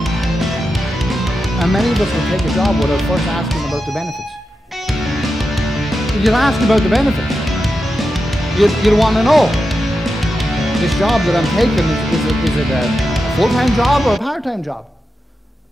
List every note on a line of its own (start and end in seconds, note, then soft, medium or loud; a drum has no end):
0.00 0.74 A2 loud
0.00 0.74 E3 medium
0.00 0.75 A3 loud
0.06 0.21 A1 medium
0.06 0.23 A2 medium
0.06 0.23 E3 medium
0.06 0.23 A3 loud
0.06 0.23 G5 medium
0.06 kick loud
0.06 crash medium
0.23 0.38 A1 medium
0.23 0.39 A2 medium
0.23 0.40 E3 medium
0.23 0.40 C5 medium
0.23 kick medium
0.40 0.56 E1 loud
0.40 0.57 A2 loud
0.40 0.57 E3 medium
0.40 0.58 A3 loud
0.40 0.57 E5 loud
0.40 snare loud
0.40 crash medium
0.58 0.73 F#1 medium
0.58 0.74 A2 medium
0.58 0.74 E3 medium
0.58 0.75 G5 medium
0.74 0.90 B1 loud
0.74 1.94 B2 medium
0.74 0.92 B2 medium
0.74 1.95 F#3 medium
0.74 0.92 F#3 loud
0.74 0.92 B3 medium
0.74 1.96 B3 loud
0.74 0.93 D5 loud
0.74 kick loud
0.74 crash medium
0.93 1.08 B1 medium
0.93 1.08 B2 medium
0.93 1.08 F#3 medium
0.93 1.10 B4 medium
1.01 kick medium
1.10 1.24 B1 loud
1.10 1.25 B2 medium
1.10 1.26 F#3 loud
1.10 1.28 C5 loud
1.10 snare loud
1.10 crash medium
1.27 1.42 B1 medium
1.27 1.43 B2 loud
1.27 1.44 F#3 loud
1.27 1.44 B3 loud
1.27 1.44 D5 loud
1.27 kick medium
1.44 1.59 B1 loud
1.44 1.60 B2 medium
1.44 1.60 F#3 loud
1.44 1.61 B4 loud
1.44 kick loud
1.44 crash medium
1.61 1.76 D2 medium
1.61 1.77 B2 medium
1.61 1.77 F#3 medium
1.61 1.79 G4 medium
1.61 kick medium
1.79 1.94 A1 loud
1.79 1.95 B2 medium
1.79 1.95 F#3 loud
1.79 1.95 B3 loud
1.79 1.96 A4 loud
1.79 snare loud
1.79 crash medium
1.95 2.10 D2 medium
1.95 3.32 D3 loud
1.95 2.12 D3 medium
1.95 2.13 A3 medium
1.95 3.33 A3 loud
1.95 2.13 D4 loud
1.95 3.34 D4 loud
1.95 2.14 C5 loud
1.95 kick loud
1.95 crash loud
2.13 2.28 D2 loud
2.13 2.29 D3 medium
2.13 2.30 A3 medium
2.13 2.30 D4 loud
2.13 2.31 E4 loud
2.13 crash medium
2.31 2.45 D2 medium
2.31 2.46 D3 medium
2.31 2.47 A3 medium
2.39 kick medium
2.48 2.77 D2 loud
2.48 2.64 D3 medium
2.48 2.64 A3 medium
2.48 2.66 D4 loud
2.48 snare loud
2.48 crash medium
2.65 2.81 D3 medium
2.65 2.81 A3 loud
2.65 2.82 E4 medium
2.65 kick medium
2.82 2.96 D2 loud
2.82 2.98 D3 medium
2.82 2.99 A3 loud
2.82 3.16 D4 loud
2.82 2.99 D4 loud
2.82 kick loud
2.82 crash medium
2.99 3.14 D2 loud
2.99 3.15 D3 medium
2.99 3.15 A3 medium
2.99 kick medium
3.17 3.32 A1 loud
3.17 3.33 D3 loud
3.17 3.33 A3 loud
3.17 3.33 D4 loud
3.17 snare loud
3.17 crash medium
3.35 3.49 B1 medium
3.35 3.50 D3 medium
3.35 3.50 A3 medium
3.51 3.68 E5 medium
3.51 3.68 C6 loud
3.51 kick loud
3.51 crash loud
3.69 4.36 G#5 loud
4.72 5.04 F#4 medium
4.72 5.07 F#5 loud
4.88 5.00 D2 loud
4.88 5.57 D3 medium
4.88 5.43 D3 medium
4.88 5.42 A3 medium
4.88 5.58 A3 medium
4.88 5.41 D4 loud
4.88 5.59 D4 loud
4.88 kick loud
4.88 crash medium
5.06 5.18 D2 loud
5.06 5.23 C#4 medium
5.06 5.24 C#5 loud
5.23 5.34 D2 loud
5.23 5.40 D4 medium
5.23 5.39 D5 medium
5.23 snare loud
5.23 crash medium
5.41 5.52 D2 medium
5.41 5.90 D3 medium
5.41 5.92 A3 medium
5.41 5.92 D4 medium
5.41 5.56 D4 medium
5.41 5.57 D5 medium
5.41 kick loud
5.57 5.69 D2 loud
5.57 6.25 D3 medium
5.57 6.26 A3 medium
5.57 5.90 D4 medium
5.57 6.27 D4 medium
5.57 5.92 D5 loud
5.57 kick loud
5.57 crash medium
5.76 5.87 D3 medium
5.92 6.03 D2 loud
5.92 6.25 D3 medium
5.92 6.26 A3 medium
5.92 6.09 B3 medium
5.92 6.27 D4 medium
5.92 6.10 B4 loud
5.92 snare loud
5.92 crash medium
6.09 6.21 D2 medium
6.09 6.14 A3 medium
6.09 6.15 A4 medium
6.09 kick loud
6.26 6.38 D2 loud
6.26 6.94 D3 medium
6.26 6.77 D3 loud
6.26 6.92 A3 medium
6.26 6.95 A3 loud
6.26 6.78 A3 loud
6.26 6.96 D4 loud
6.26 6.77 D4 loud
6.26 6.92 A4 medium
6.26 kick loud
6.26 crash medium
6.43 6.55 D2 medium
6.60 6.83 D2 loud
6.60 snare loud
6.60 crash medium
6.78 7.28 D3 medium
6.78 7.30 A3 medium
6.78 7.29 D4 medium
6.78 kick loud
6.95 7.07 D2 loud
6.95 7.63 D3 medium
6.95 7.64 A3 medium
6.95 7.65 D4 loud
6.95 kick loud
6.95 crash medium
7.13 7.24 D2 medium
7.29 7.42 D2 loud
7.29 7.63 D3 medium
7.29 7.64 A3 medium
7.29 7.64 D4 medium
7.29 snare loud
7.29 crash medium
7.47 7.59 F#2 medium
7.47 7.80 E4 medium
7.47 7.80 E5 loud
7.47 kick medium
7.64 7.76 E1 loud
7.64 8.32 E2 loud
7.64 8.15 E2 loud
7.64 8.16 B2 loud
7.64 8.33 B2 medium
7.64 8.35 E3 loud
7.64 8.16 E3 loud
7.64 kick loud
7.64 crash medium
7.83 7.94 E1 loud
7.83 7.99 C#4 medium
7.83 8.00 C#5 loud
7.98 8.11 E1 loud
7.98 8.16 D4 medium
7.98 8.15 D5 medium
7.98 snare loud
7.98 crash medium
8.16 8.27 E1 loud
8.16 8.67 E2 medium
8.16 8.68 B2 medium
8.16 8.67 E3 medium
8.16 8.49 D4 medium
8.16 8.48 D5 loud
8.16 kick medium
8.33 8.45 E1 loud
8.33 9.01 E2 medium
8.33 9.01 B2 medium
8.33 9.02 E3 medium
8.33 kick loud
8.33 crash medium
8.49 8.62 E2 medium
8.49 8.67 D4 medium
8.49 8.67 D5 loud
8.67 8.80 E1 loud
8.67 9.02 E2 medium
8.67 9.01 B2 medium
8.67 9.02 E3 medium
8.67 8.84 E4 medium
8.67 8.82 E5 loud
8.67 snare loud
8.67 crash medium
8.84 8.96 G#1 loud
8.84 9.01 E4 medium
8.84 9.02 E5 loud
8.84 kick medium
9.01 9.14 A1 loud
9.01 9.70 A2 medium
9.01 9.53 A2 medium
9.01 9.53 E3 loud
9.01 9.71 E3 medium
9.01 9.53 A3 loud
9.01 9.73 A3 medium
9.01 9.27 F#4 medium
9.01 9.25 F#5 loud
9.01 kick loud
9.01 crash medium
9.20 9.31 A1 medium
9.26 9.52 G#4 medium
9.26 9.54 G#5 loud
9.36 9.60 A1 loud
9.36 snare loud
9.36 crash medium
9.53 10.05 A2 medium
9.53 10.05 E3 medium
9.53 10.08 A3 medium
9.53 10.02 C#4 medium
9.53 10.02 C#5 loud
9.53 kick medium
9.71 9.83 A1 loud
9.71 10.39 A2 medium
9.71 10.40 E3 medium
9.71 10.41 A3 medium
9.71 kick loud
9.71 crash medium
9.90 10.01 A1 medium
10.06 10.18 A1 loud
10.06 10.39 A2 medium
10.06 10.40 E3 medium
10.06 10.41 A3 medium
10.06 snare loud
10.06 crash medium
10.22 10.34 A1 medium
10.22 10.56 F#4 medium
10.22 10.58 F#5 loud
10.22 kick medium
10.40 10.52 D2 loud
10.40 10.93 D3 loud
10.40 11.09 D3 medium
10.40 11.10 A3 medium
10.40 10.92 A3 loud
10.40 10.91 D4 loud
10.40 11.12 D4 loud
10.40 kick loud
10.40 crash medium
10.57 10.69 D2 loud
10.57 10.74 C#4 medium
10.57 10.74 C#5 loud
10.74 10.86 D2 loud
10.74 10.91 D4 medium
10.74 10.90 D5 loud
10.74 snare loud
10.74 crash medium
10.91 11.03 D2 loud
10.91 11.76 D3 medium
10.91 11.42 D3 medium
10.91 11.43 A3 medium
10.91 11.77 A3 medium
10.91 11.77 D4 medium
10.91 11.42 D4 medium
10.91 11.08 D4 medium
10.91 11.08 D5 loud
10.91 kick loud
11.09 11.21 D2 loud
11.09 11.77 D3 medium
11.09 11.78 A3 medium
11.09 11.42 D4 medium
11.09 11.79 D4 medium
11.09 11.41 D5 loud
11.09 kick loud
11.09 crash medium
11.26 11.38 D3 loud
11.43 11.55 D2 loud
11.43 11.76 D3 medium
11.43 11.77 A3 medium
11.43 11.61 B3 medium
11.43 11.78 D4 medium
11.43 11.61 B4 medium
11.43 snare loud
11.43 crash medium
11.61 11.72 D2 loud
11.61 11.78 A3 medium
11.61 11.77 A4 medium
11.61 kick medium
11.78 11.90 D2 loud
11.78 12.29 D3 loud
11.78 12.45 D3 medium
11.78 12.29 A3 loud
11.78 12.44 A3 medium
11.78 12.47 A3 medium
11.78 12.28 D4 loud
11.78 12.48 D4 medium
11.78 12.43 A4 medium
11.78 kick loud
11.78 crash medium
11.97 12.08 D2 loud
12.12 12.36 D2 loud
12.12 snare loud
12.12 crash medium
12.29 12.80 D3 medium
12.29 13.16 D3 medium
12.29 12.81 A3 medium
12.29 13.16 A3 medium
12.29 13.15 D4 medium
12.29 12.81 D4 loud
12.29 kick loud
12.47 12.58 D2 loud
12.47 13.15 D3 medium
12.47 13.16 A3 medium
12.47 13.16 D4 medium
12.47 kick loud
12.47 crash medium
12.65 12.76 D2 loud
12.81 12.93 D2 loud
12.81 13.15 D3 medium
12.81 13.16 A3 medium
12.81 13.16 D4 medium
12.81 snare loud
12.81 crash medium
12.99 13.10 D2 medium
12.99 13.32 E4 medium
12.99 13.32 E5 loud
12.99 kick loud
13.16 13.27 E1 loud
13.16 13.67 E2 loud
13.16 13.83 E2 medium
13.16 13.67 B2 loud
13.16 13.85 B2 medium
13.16 13.67 E3 loud
13.16 13.86 E3 loud
13.16 kick loud
13.16 crash medium
13.33 13.45 E1 medium
13.33 13.83 B3 medium
13.33 13.87 B4 loud
13.51 13.62 E1 loud
13.51 snare loud
13.51 crash medium
13.66 13.79 E1 medium
13.66 14.18 E2 medium
13.66 14.18 B2 medium
13.66 14.18 E3 medium
13.66 kick loud
13.84 13.97 E1 loud
13.84 14.18 E2 medium
13.84 14.18 B2 medium
13.84 14.18 E3 loud
13.84 14.18 C#4 medium
13.84 14.18 C#5 loud
13.84 kick loud
13.84 crash medium
14.02 14.14 E2 loud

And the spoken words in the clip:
Amen? And many of us would take a job without first asking about the benefits. You'd ask about the benefits. You'd, you'd want to know this job that I'm taking, is, is it, is it a, a full time job or a part time job?